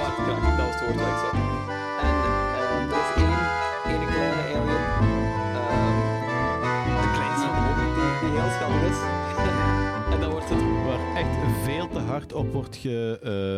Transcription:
Already playing: bandoneon E4 F4 A4
0.07 bandoneon E5
0.18 upright piano A1 A2 E3 A3 D4 F4, upright bass A1, string section F3 D4 E4, bandoneon D5
0.41 upright piano D2 D3 E3 A3 D4 F4, upright bass D2, string section F3 D4 E4, bandoneon A4 F5
0.87 upright bass A1, upright piano A1 A2 E3 A3 D4 F4, string section F3 D4 E4, bandoneon E5
0.98 bandoneon F4 A4 D5
1.33 upright bass G1, upright piano G1 G2 D3 G3 B3 G4, string section B3 D4 G4, bandoneon G4 C5
1.68 bandoneon D4 G4 B4
2.01 upright bass D2, upright piano D2 D3 G3 B3 G4, string section B3 D4 G4, bandoneon G4 C5
2.24 upright bass G1, upright piano G1 G2 D3 G3 B3 G4, string section B3 D4 G4
2.58 bandoneon G4 B4 D5
2.70 upright piano D2 D3 G3 B3 G4, upright bass D2, string section B3 D4 G4
2.92 bandoneon G#4 B4 E5
3.16 upright piano E2 E3 G#3 B3 G#4, upright bass E2, string section B3 E4 G#4
3.28 bandoneon G#4 B4 F5
3.60 bandoneon E5
3.72 bandoneon D5
3.84 upright piano B1 B2 E3 G#3 B3 G#4, upright bass B1, string section B3 E4 G#4, bandoneon E5
4.06 upright piano E2 E3 G#3 B3, upright bass E2, cello E3, string section B3 E4 G#4, bandoneon B4 E5 G#5
4.29 cello D3, bandoneon F5
4.52 upright bass B1, upright piano B1 B2 E3 G#3 B3 G#4, cello B2, string section B3 E4 G#4, bandoneon E5
4.65 cello B2, bandoneon G#4 D5
4.69 bandoneon B4
4.82 upright piano F#1, upright bass F#1
4.88 upright piano G1, upright bass G1
4.96 upright piano G#1 E3 A3, upright bass G#1, cello A2
5.00 upright piano A1 A2 C4 A4, upright bass A1, string section C4 E4 A4, bandoneon E4 A4 C5
5.34 cello G2, bandoneon E4 B4
5.69 upright piano E1 E2 E3 A3 C4 A4, upright bass E1, cello A2, string section C4 E4 A4, bandoneon E4 A4 C5
5.93 upright piano A1 A2 E3 A3 C4 A4, upright bass A1, string section C4 E4 A4
6.20 cello C3, bandoneon E5
6.26 cello B2, bandoneon A4 D5
6.39 upright bass E1, upright piano E1 E2 E3 A3 C4 A4, string section C4 E4 A4
6.61 cello B2, bandoneon F#4 B4 D#5
6.84 upright piano B1 B2 D#3 F#3 B3 F#4, upright bass B1, string section B3 D#4 F#4
6.96 cello G#2, bandoneon D#4 F#4 B4
7.29 cello B2, bandoneon D#5
7.40 cello C#3, bandoneon F5
7.53 upright bass F#1, upright piano F#1 F#2 D#3 F#3 B3 F#4, cello B2, string section B3 D#4 F#4, bandoneon D#5
7.75 upright piano B1 B2 D#3 F#3 B3 F#4, upright bass B1, cello D#3, string section B3 D#4 F#4, bandoneon B4 D#5 F#5
7.99 cello C#3, bandoneon F5
8.21 upright bass F#1, upright piano F#1 F#2 D#3 F#3 B3 F#4, cello B2, string section B3 D#4 F#4, bandoneon D#5
8.33 cello A#2, bandoneon F#4 C#5
8.67 upright piano G1 G2 D3 G3 B3 G4, upright bass G1, cello G2, string section B3 D4 G4, bandoneon G4 B4
8.71 bandoneon D4
9.01 cello F2, bandoneon D4 A4
9.36 upright bass D2, upright piano D2 D3 G3 B3 G4, cello G2, string section B3 D4 G4, bandoneon D4 G4 B4
9.60 upright bass G1, upright piano G1 G2 D3 G3 B3 G4, string section B3 D4 G4
9.93 cello A2, bandoneon C5
10.05 upright bass D2, upright piano D2 D3 G3 B3 G4, cello G2, string section B3 D4 G4, bandoneon B4
10.28 cello F2, bandoneon A4
10.39 cello E2, bandoneon C4 E4 A4
10.51 upright bass A1, upright piano A1 A2 E3 A3 C4 G4, string section A3 C4 G4
11.20 upright bass E1, upright piano E1 E2 E3 A3 C4 G4, string section A3 C4 G4
11.43 upright bass A1, upright piano A1 A2 E3 A3 C4 G4, string section A3 C4 G4
11.90 upright bass E2, upright piano E2 E3 B3 D4 G#4, string section G#3 D4 E4
12.37 upright bass A1, upright piano A1 C4 G4 A4, string section A3 C4 G4

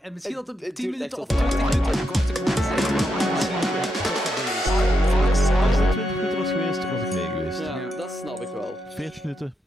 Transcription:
1.30 wobble bass F#1, ambient pad C#3 F#3 C#4, grand piano C#4 C#5, analog synth pad F#4, kick, snare, closed hi-hat, riser
1.41 cross-stick
1.51 wobble bass F#1, closed hi-hat
1.72 analog synth pad C#5, kick, closed hi-hat
1.93 wobble bass F#1, snare, closed hi-hat
2.15 kick, snare, closed hi-hat
2.36 cross-stick, closed hi-hat
2.47 wobble bass F#1, snare
2.57 wobble bass E1, grand piano A3 A4, kick, closed hi-hat
2.63 analog synth pad F#5
2.78 wobble bass C#2, cross-stick, snare, closed hi-hat
2.82 closed hi-hat
2.85 closed hi-hat
2.99 wobble bass F#1, kick, snare, closed hi-hat
3.20 grand piano F#3 F#4, snare, closed hi-hat
3.41 kick, snare, closed hi-hat
3.63 wobble bass F#1, grand piano F#3 F#4, snare, closed hi-hat
3.73 wobble bass G1
3.84 kick, snare, closed hi-hat
3.95 wobble bass F#1, snare
4.05 grand piano A3 A4, snare, closed hi-hat
4.16 snare
4.26 kick, snare, closed hi-hat
4.37 snare
4.47 wobble bass F#1, ambient pad F#3 C#4 C#5, analog synth pad F#4, grand piano F#4, kick, crash
4.54 analog synth pad C#5
4.81 analog synth pad F#5

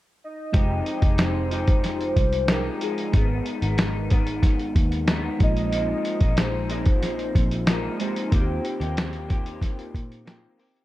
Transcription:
0.24 soft synth lead D#5
0.52 picked electric bass F1, clean electric guitar F3 G#3 D#4 G4, synth keys G#3 C4 D#4, kick, closed hi-hat
0.58 synth keys G5
0.86 closed hi-hat
1.02 picked electric bass F1, clean electric guitar G#3 D#4 G4, kick, closed hi-hat
1.18 soft synth lead C5, snare, closed hi-hat
1.51 clean electric guitar F3 G#3 D#4 G4, closed hi-hat
1.67 kick, closed hi-hat
1.84 soft synth lead C5, snare, closed hi-hat
2.01 closed hi-hat
2.16 picked electric bass C2, kick, closed hi-hat
2.33 closed hi-hat
2.48 clean electric guitar F3 G#3 D#4 G4, soft synth lead A#4, snare, closed hi-hat
2.80 clean electric guitar F3 G#3 D#4, soft synth lead G#4, closed hi-hat
2.98 closed hi-hat
3.12 picked electric bass G#1, clean electric guitar G#2 D#3 B3 D#4, synth keys G#3 B3 D#4, kick, closed hi-hat
3.17 synth keys G#4
3.46 closed hi-hat
3.61 picked electric bass G#1, clean electric guitar D#3 B3 D#4, closed hi-hat
3.78 snare, closed hi-hat
4.10 clean electric guitar G#2 D#3 B3 D#4, kick, closed hi-hat
4.27 closed hi-hat
4.43 kick, snare, closed hi-hat
4.59 closed hi-hat
4.76 picked electric bass D#2, kick, closed hi-hat
4.92 closed hi-hat
5.07 clean electric guitar G#2 D#3 B3 D#4, snare, closed hi-hat
5.38 picked electric bass A#1, clean electric guitar A#2 F3 G#3, synth keys G#3 C4 D#4, kick, closed hi-hat
5.42 clean electric guitar D#4, synth keys F4, soft synth lead D#5
5.57 closed hi-hat
5.71 clean electric guitar A#2 F3 G#3 D#4, closed hi-hat
6.05 closed hi-hat
6.20 picked electric bass A#1, clean electric guitar F3 G#3 D#4, kick, closed hi-hat
6.37 soft synth lead C5, snare, closed hi-hat
6.69 clean electric guitar A#2 F3 G#3 D#4, closed hi-hat
6.85 kick, closed hi-hat
7.03 soft synth lead C5, snare, closed hi-hat
7.19 closed hi-hat
7.35 picked electric bass A#1, kick, closed hi-hat
7.51 closed hi-hat
7.66 clean electric guitar A#2 F3 G#3 D#4, soft synth lead A#4, snare, closed hi-hat
7.99 clean electric guitar A#2 F3 G#3 D#4, synth keys G#3 C4 D#4 G4, soft synth lead C5, closed hi-hat
8.16 closed hi-hat
8.30 picked electric bass D#2, clean electric guitar D#3 A#3 C4 G4, synth keys A#3 C4 F4, kick, closed hi-hat
8.35 synth keys F#4
8.42 synth keys G4
8.65 closed hi-hat
8.80 picked electric bass D#2, clean electric guitar A#3 C4 G4, closed hi-hat
8.97 snare, closed hi-hat
9.13 closed hi-hat
9.28 clean electric guitar D#3 A#3 C4 G4, kick, closed hi-hat
9.46 closed hi-hat
9.62 kick, snare, closed hi-hat
9.79 closed hi-hat
9.95 picked electric bass A#2, kick, closed hi-hat
10.12 closed hi-hat
10.25 clean electric guitar D#3 A#3 C4 G4, synth keys A#3 C4 F4 A#4, snare, closed hi-hat
10.57 clean electric guitar D#3 A#3 C4 G4, open hi-hat
10.76 closed hi-hat

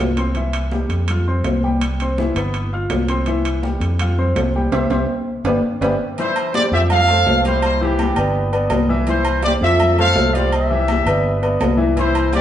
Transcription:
Already playing: fingered electric bass C2, grand piano F4 F5 F6
0.17 grand piano C4 C5 C6, high timbale
0.35 grand piano E3 E4 E5, high conga, high timbale
0.53 high conga, high timbale
0.71 grand piano G3 G4 G5, high conga, low timbale
0.89 fingered electric bass F2, high conga, high timbale
1.07 grand piano F4 F5 F6, high conga, low conga, high timbale
1.26 grand piano C4 C5 C6, high conga
1.44 fingered electric bass C2, high conga, high timbale, low timbale
1.63 grand piano G3 G4 G5, high conga
1.81 high conga, high timbale
2.00 grand piano C4 C5 C6, high conga, high timbale
2.18 grand piano E3 E4 E5, high conga, low timbale
2.35 fingered electric bass G1, grand piano B3 B4 B5, high conga, high timbale
2.54 high conga, high timbale
2.72 grand piano F4 F5 F6, high conga
2.90 fingered electric bass C2, high conga, high timbale, low timbale
3.08 grand piano C4 C5 C6, high timbale
3.26 grand piano E3 E4 E5, high conga, high timbale
3.45 high timbale
3.63 grand piano G3 G4 G5, high conga, low timbale
3.80 fingered electric bass F2, high conga, high timbale
3.99 grand piano F4 F5 F6, high conga, low conga, high timbale
4.18 grand piano C4 C5 C6, high conga, low conga
4.36 fingered electric bass C2, high conga, high timbale, low timbale
4.54 grand piano G3 G4 G5, high conga
4.72 fingered electric bass C2, grand piano G4 C5 E5, high conga, high timbale
4.90 fingered electric bass C2, grand piano G4 C5 E5, high conga, high timbale
5.44 fingered electric bass G1, grand piano G4 B4 D5, high conga, high timbale
5.81 fingered electric bass G1, grand piano G4 B4 D5, high conga, high timbale
6.18 grand piano E3 E4 E5, trumpet section E4 C5, high conga, low agogo
6.36 high conga, low agogo
6.54 grand piano G3 G4 C5, trumpet section G4 D5, high conga, low timbale, low agogo
6.72 fingered electric bass F2, grand piano F3 F4 F5, trumpet section G4 E5, high conga
6.90 trumpet section A4 F5, high conga, low conga, low agogo
7.08 grand piano A3 A4 C5, high conga, low agogo
7.26 fingered electric bass C2, high conga, low timbale
7.45 grand piano G3 G4 C5, trumpet section E4 C5, low agogo
7.62 trumpet section E4 C5, high conga, low agogo
7.81 grand piano E3 E4 E5, trumpet section B3 G4, high conga
7.99 high conga, low timbale, low agogo
8.16 fingered electric bass G1, grand piano B3 B4 D5, high conga, low agogo
8.35 high conga
8.52 grand piano B3 B4 D5, high conga, low agogo
8.70 fingered electric bass C2, high conga, low timbale, low agogo
8.89 grand piano E3 E4 E5
9.07 grand piano E3 E4 E5, trumpet section E4 C5, low agogo
9.25 low agogo
9.43 grand piano G3 G4 C5, trumpet section G4 D5, high conga, low timbale, low agogo
9.61 fingered electric bass F2, grand piano F3 F4 E5, trumpet section A4 E5, high conga
9.80 high conga, low conga, low agogo
9.98 grand piano A3 A4 C5, trumpet section A4 F5, high conga, low conga, low agogo
10.16 fingered electric bass C2, high conga, low timbale
10.33 grand piano G3 G4 C5, trumpet section F4 D5, low agogo
10.52 trumpet section G4 E5, high conga, low agogo
10.70 grand piano E3 E4 E5, high conga
10.88 high conga, low timbale, low agogo
11.06 fingered electric bass G1, grand piano B3 B4 D5, high conga, low agogo
11.25 high conga
11.42 grand piano B3 B4 D5, high conga, low agogo
11.60 fingered electric bass C2, high conga, low timbale, low agogo
11.77 grand piano E3 E4 E5
11.96 grand piano E3 E4 E5, trumpet section E4 C5, high conga, low agogo
12.15 high conga, low agogo
12.32 grand piano G3 G4 C5, trumpet section G4 D5, high conga, low timbale, low agogo

